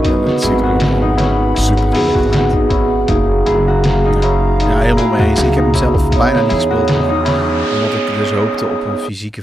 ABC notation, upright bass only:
X:1
M:4/4
L:1/16
Q:"Swing 16ths" 1/4=79
K:Gb
V:1 name="Upright bass" clef=bass
z2 A,,,6 A,,,2 D,, A,,,4- A,,, | G,,,2 G,,,8 z2 D,,3 D,, | z2 =E,,6 z8 |]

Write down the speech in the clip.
en het ziet er ook allemaal super gelikt uit. Ja. ja, helemaal mee eens. Ik heb hem zelf bijna niet gespeeld nog. Omdat ik dus hoopte op een fysieke